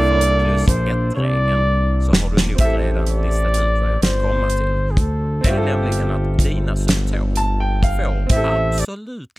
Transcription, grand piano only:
0.00 2.53 A#3 medium
0.00 2.55 D4 medium
0.00 2.57 E4 medium
0.00 2.58 A4 medium
2.55 5.39 C4 medium
2.55 5.40 E4 soft
2.62 5.42 G4 soft
2.62 5.43 A4 medium
5.41 8.24 C4 medium
5.41 8.26 E5 medium
5.47 8.27 F4 soft
5.47 5.54 G4 soft
5.57 8.32 A4 medium
7.37 7.58 A5 medium
7.60 7.82 G5 medium
7.84 8.27 F5 medium
8.27 8.85 C4 medium
8.27 8.85 E4 soft
8.33 8.85 G4 soft
8.33 8.85 A4 medium

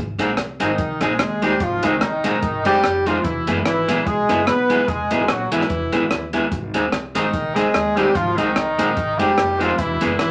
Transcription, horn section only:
0.62 0.99 D#3 medium
0.62 0.99 D#4 medium
1.03 1.43 G#3 medium
1.03 1.43 G#4 medium
1.44 1.61 G3 medium
1.44 1.61 G4 medium
1.62 1.84 F3 medium
1.62 1.84 F4 medium
1.84 2.66 D#3 medium
1.84 2.66 D#4 medium
2.65 3.03 G3 loud
2.65 3.03 G4 loud
3.07 3.25 F3 medium
3.07 3.25 F4 medium
3.24 3.64 E3 medium
3.24 3.64 E4 medium
3.65 4.03 E3 medium
3.65 4.03 E4 medium
4.07 4.47 G#3 medium
4.07 4.47 G#4 loud
4.47 4.88 B3 medium
4.47 4.88 B4 loud
4.88 5.29 G#3 medium
4.88 5.29 G#4 medium
5.31 5.52 F#3 medium
5.31 5.52 F#4 medium
5.52 6.30 E3 medium
5.52 6.30 E4 medium
7.15 7.53 D#3 medium
7.15 7.53 D#4 medium
7.55 7.96 G#3 loud
7.55 7.96 G#4 loud
7.96 8.15 G3 medium
7.96 8.15 G4 loud
8.15 8.38 F3 medium
8.15 8.38 F4 loud
8.37 9.19 D#3 medium
8.37 9.19 D#4 medium
9.19 9.60 G3 loud
9.19 9.60 G4 loud
9.60 9.78 F3 medium
9.60 9.78 F4 medium
9.78 10.18 E3 medium
9.78 10.18 E4 medium
10.19 10.31 E3 medium
10.19 10.31 E4 medium

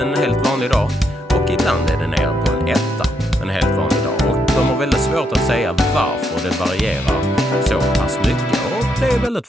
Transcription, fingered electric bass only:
0.29 0.41 A1 medium
0.73 1.08 G1 medium
1.30 1.54 E1 medium
1.59 1.88 E1 medium
1.88 2.11 G#1 medium
2.17 2.52 A1 loud
2.61 2.72 E2 medium
2.76 2.99 A2 medium
3.19 3.42 A1 medium
3.62 3.85 G2 medium
3.91 4.02 A2 medium
4.19 4.31 C2 medium
4.35 4.46 B1 medium
4.48 4.68 C2 loud
4.92 5.11 C2 medium
5.35 5.55 C2 medium
5.78 5.98 G1 medium
6.79 7.14 C2 medium
7.22 7.34 G2 medium
7.38 7.61 C3 loud
7.81 8.04 C2 medium
8.24 8.53 B2 medium
8.53 8.65 C3 medium
8.82 8.94 C2 medium
8.96 9.08 B1 medium
9.11 9.22 C2 loud

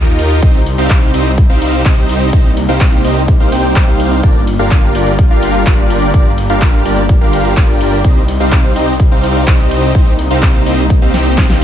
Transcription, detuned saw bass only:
0.00 0.40 D#2 loud
0.43 0.76 C2 loud
0.78 1.12 C2 loud
1.14 1.47 C2 loud
1.50 1.83 C2 loud
1.85 2.31 C2 loud
2.33 2.66 C2 loud
2.69 3.02 C2 loud
3.04 3.38 C2 loud
3.40 3.50 C2 loud
3.52 3.85 C2 loud
3.88 4.21 C2 medium
4.24 4.57 G1 medium
4.59 4.93 G1 loud
4.95 5.28 G1 loud
5.31 5.64 G1 loud
5.66 6.12 G1 loud
6.14 6.47 G1 loud
6.50 6.83 G1 loud
6.85 7.19 G1 loud
7.21 7.54 G1 loud
7.57 8.02 G1 loud
8.04 8.38 C2 loud
8.40 8.73 C2 loud
8.76 9.09 C2 loud
9.12 9.45 C2 loud
9.47 9.93 C2 loud
9.95 10.28 C2 medium
10.31 10.64 C2 loud
10.66 11.00 C2 loud
11.02 11.12 C2 loud
11.14 11.47 C2 medium
11.50 11.63 C2 medium

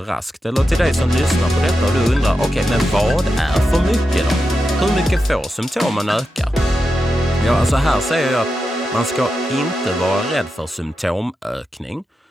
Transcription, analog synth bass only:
0.56 1.21 E1 loud
1.23 1.30 E1 loud
1.31 1.48 E1 loud
1.50 1.67 E1 loud
1.69 1.89 E1 medium
1.88 2.14 F#1 loud
2.17 2.71 F#1 loud
2.73 2.89 F#1 loud
2.92 2.98 F#1 loud
3.00 3.46 F#1 loud
3.48 3.55 C#2 loud
3.56 4.21 C#2 loud
4.23 4.30 C#2 loud
4.31 4.48 C#2 loud
4.50 4.67 C#2 loud
4.69 4.86 C#2 loud
4.88 5.12 A1 loud
6.56 7.65 E1 loud

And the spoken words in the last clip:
raskt. Eller till dig som lyssnar på detta och du undrar, okej, okay, men vad är för mycket då? Hur mycket får symptomen öka? Ja, alltså här säger jag att man ska inte vara rädd för symptomökning.